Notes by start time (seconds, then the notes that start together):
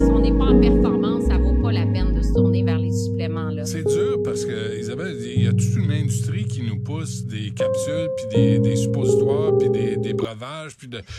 Already playing: G#1 F#3 G#3 A#3 B3 C#4 D#4 F#4 A#4 B4 C#5 G#5 A#5
0.48 F#3 A#3 B3 C#4 G#4
1.25 B1
1.62 G#2
2.00 G#1
2.35 G#2 F#3 B3 A#4
3.86 G#4
5.36 G#2 B2 F#3
7.60 C5
8.35 A#2 G#3 C#4 A#4
9.03 G4
9.09 G#4
9.47 G4